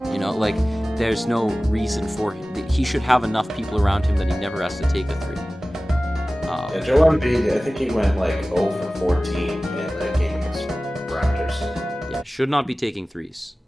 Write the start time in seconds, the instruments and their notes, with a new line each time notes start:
Already playing: trombone C4
0.04 nylon-string guitar A2 F3 C4 D#4, cavaquinho F4 A4 C5 D#5, pandeiro, shaker, surdo
0.18 pandeiro, shaker
0.31 trombone A3, cavaquinho F4 A4 C5 D#5, pandeiro, shaker
0.43 nylon-string guitar F3 C4 D#4, cavaquinho F4 A4 C5 D#5, pandeiro, shaker, surdo
0.56 nylon-string guitar A2, pandeiro, shaker, surdo
0.71 nylon-string guitar F3 C4 D#4, cavaquinho A4 C5 D#5, pandeiro, shaker
0.83 cavaquinho F4 A4 C5 D#5, pandeiro, shaker
0.96 cavaquinho A4 C5 D#5, pandeiro, shaker, surdo
1.10 nylon-string guitar A#2 F3 G#3 D4, trombone A#3, cavaquinho D4 A#4 F5 G#5, pandeiro, shaker, surdo
1.24 cavaquinho A#4 F5 G#5, pandeiro, shaker
1.36 trombone G#3, cavaquinho D4 A#4 F5 G#5, pandeiro, shaker
1.49 nylon-string guitar F3 G#3 D4, cavaquinho D4 A#4 F5 G#5, pandeiro, shaker, surdo
1.64 nylon-string guitar F2, pandeiro, shaker, surdo
1.77 cavaquinho A#4 F5 G#5, pandeiro, shaker
1.89 nylon-string guitar F3 G#3 D4, cavaquinho D4 A#4 F5 G#5, pandeiro
2.02 pandeiro, shaker, surdo
2.17 nylon-string guitar D#3 A#3 C#4 F#4, trombone F#3, cavaquinho D#4 A#4 C#5 F#5, pandeiro, shaker, surdo
2.30 pandeiro, shaker
2.42 cavaquinho D#4 A#4 C#5 F#5, pandeiro
2.55 nylon-string guitar A#3 C#4 F#4, cavaquinho D#4 A#4 C#5 F#5, pandeiro, shaker, surdo
2.69 nylon-string guitar A#2, pandeiro, shaker, surdo
2.83 nylon-string guitar A#3 C#4 F#4, cavaquinho A#4 C#5 F#5, pandeiro, shaker
2.96 cavaquinho D#4 A#4 C#5 F#5, pandeiro, shaker
3.08 nylon-string guitar A#3 C#4 F#4, cavaquinho A#4 C#5 F#5, pandeiro, shaker, surdo
3.23 nylon-string guitar D#3 A#3 C#4 F#4, cavaquinho D#4 A#4 C#5 F#5, pandeiro, shaker, surdo
3.36 cavaquinho A#4 C#5 F#5, pandeiro, shaker
3.48 cavaquinho D#4 A#4 C#5 F#5, pandeiro, tamborim, shaker, surdo
3.62 nylon-string guitar A#3 C#4 F#4, cavaquinho D#4 A#4 C#5 F#5, pandeiro, shaker, surdo
3.68 clarinet F5, tamborim
3.77 nylon-string guitar A#2, clarinet D#5, surdo, pandeiro, shaker
3.87 cavaquinho C#5 F#5, surdo
3.92 cavaquinho A#4, pandeiro, shaker
4.02 nylon-string guitar A#3 C#4 F#4, cavaquinho D#4 A#4 C#5 F#5, pandeiro, shaker, surdo
4.13 clarinet C#5, pandeiro, shaker, surdo
4.17 surdo
4.21 surdo
4.29 nylon-string guitar F#2 F3 A#3 C#4, cavaquinho F4 A#4 C#5 F#5, pandeiro, tamborim, shaker, surdo
4.43 cavaquinho A#4 C#5 F#5, pandeiro, shaker
4.55 muted cavaquinho stroke, pandeiro, tamborim, shaker
4.69 nylon-string guitar F3 A#3 C#4, pandeiro, shaker, surdo
4.82 nylon-string guitar C#3, cavaquinho F4 A#4 C#5 F#5, clarinet A#4, pandeiro, tamborim, shaker, surdo
4.97 cavaquinho A#4 C#5 F#5, pandeiro, shaker
5.08 nylon-string guitar F3 A#3 C#4, cavaquinho F4 A#4 C#5 F#5, clarinet A#4, pandeiro, tamborim, shaker
5.21 cavaquinho A#4 C#5 F#5, pandeiro, tamborim, shaker, surdo
5.35 nylon-string guitar F#2 F3 A#3 C#4, cavaquinho F4 A#4 C#5 F#5, pandeiro, shaker, surdo
5.49 cavaquinho A#4 C#5 F#5, pandeiro, shaker
5.62 nylon-string guitar F3 A#3 C#4, muted cavaquinho stroke, pandeiro, tamborim, surdo
5.74 cavaquinho A#4 C#5 F#5, pandeiro, tamborim, shaker, surdo
5.89 nylon-string guitar C#3, clarinet F5, pandeiro, tamborim, shaker, surdo
6.03 nylon-string guitar F3 A#3 C#4, cavaquinho A#4 C#5 F#5, pandeiro, shaker
6.15 cavaquinho F4 A#4 C#5 F#5, pandeiro
6.28 nylon-string guitar D#3 G#3 C#4, cavaquinho A#4 C#5 F#5, clarinet D#5, pandeiro, shaker, surdo
6.42 nylon-string guitar B2, cavaquinho D#4 G#4 B4 D#5, pandeiro, tamborim, shaker, surdo
6.56 cavaquinho G#4 B4 D#5, pandeiro, shaker
6.68 muted cavaquinho stroke, pandeiro, tamborim
6.81 nylon-string guitar D#3 G#3 C#4, pandeiro, shaker, surdo
6.96 nylon-string guitar F#2, cavaquinho D#4 G#4 B4 D#5, clarinet B4, pandeiro, tamborim, shaker, surdo
7.10 nylon-string guitar D#3 G#3 C#4, cavaquinho G#4 B4 D#5, pandeiro, shaker
7.22 cavaquinho D#4 G#4 B4 D#5, clarinet B4, pandeiro, tamborim
7.35 nylon-string guitar D#3 G#3 C#4, cavaquinho G#4 B4 D#5, pandeiro, tamborim, shaker, surdo
7.49 nylon-string guitar B2 D#3 G#3 C#4, cavaquinho D#4 G#4 B4 D#5, pandeiro, shaker, surdo
7.64 cavaquinho G#4 B4 D#5, pandeiro, shaker
7.76 muted cavaquinho stroke, pandeiro, tamborim, surdo
7.88 nylon-string guitar D#3 G#3 C#4, cavaquinho G#4 B4 D#5, pandeiro, tamborim, shaker, surdo
8.01 nylon-string guitar F#2, pandeiro, tamborim, shaker, surdo
8.15 nylon-string guitar D#3 G#3 C#4, cavaquinho G#4 B4 D#5, pandeiro, shaker
8.29 cavaquinho D#4 G#4 B4 D#5, clarinet C#5, pandeiro, shaker
8.40 nylon-string guitar F#3 C4 D#4, cavaquinho G#4 B4 D#5, pandeiro, shaker, surdo
8.56 nylon-string guitar G#2, cavaquinho F#4 G#4 C5 D#5, clarinet D#5, pandeiro, tamborim, shaker, surdo
8.70 cavaquinho G#4 D#5, pandeiro, shaker
8.82 muted cavaquinho stroke, pandeiro, tamborim, shaker
8.94 nylon-string guitar F#3 C4 D#4, pandeiro, shaker, surdo
9.08 nylon-string guitar D#3, cavaquinho F#4 G#4 C5 D#5, clarinet G#4, pandeiro, tamborim, shaker, surdo
9.23 nylon-string guitar F#3 C4 D#4, cavaquinho G#4 C5 D#5, pandeiro, shaker
9.35 cavaquinho F#4 G#4 C5 D#5, pandeiro, tamborim
9.49 cavaquinho G#4 C5 D#5, pandeiro, tamborim, shaker, surdo
9.62 nylon-string guitar G#2 F#3 C4 D#4, cavaquinho F#4 G#4 C5 D#5, clarinet A#4, pandeiro, shaker, surdo
9.76 cavaquinho G#4 C5 D#5, pandeiro, shaker
9.88 clarinet C5, muted cavaquinho stroke, pandeiro, tamborim, shaker, surdo
10.01 nylon-string guitar F#3 C4 D#4, cavaquinho G#4 C5 D#5, pandeiro, tamborim, shaker, surdo
10.14 nylon-string guitar D#3, clarinet D#5, pandeiro, tamborim, shaker, surdo
10.29 nylon-string guitar F#3 C4 D#4, cavaquinho G#4 C5 D#5, pandeiro, shaker
10.41 cavaquinho F#4 G#4 C5 D#5, pandeiro, shaker
10.54 nylon-string guitar G#3 B3 F4, cavaquinho G#4 C5 D#5, clarinet C#5, pandeiro, shaker, surdo
10.69 nylon-string guitar C#3, cavaquinho F4 B4 C#5 F5, clarinet B4, pandeiro, tamborim, shaker, surdo
10.83 cavaquinho B4 C#5 F5, pandeiro, shaker
10.95 nylon-string guitar G#3 B3 F4, muted cavaquinho stroke, pandeiro, tamborim, shaker
11.08 pandeiro, shaker, surdo
11.22 nylon-string guitar G#2 G#3 B3 F4, cavaquinho F4 B4 C#5 F5, pandeiro, tamborim, shaker, surdo
11.36 cavaquinho B4 C#5 F5, pandeiro, shaker
11.48 cavaquinho F4 B4 C#5 F5, pandeiro, tamborim, shaker
11.60 nylon-string guitar G#3 B3 F4, cavaquinho B4 C#5 F5, pandeiro, tamborim, shaker, surdo
11.74 nylon-string guitar C#3 G#3 B3 F4, cavaquinho F4 B4 C#5 F5, clarinet B4, pandeiro, shaker, surdo
11.88 cavaquinho B4 C#5 F5, pandeiro, shaker
12.01 muted cavaquinho stroke, pandeiro, tamborim, surdo
12.13 nylon-string guitar G#3 B3 F4, cavaquinho B4 C#5 F5, pandeiro, tamborim, shaker, surdo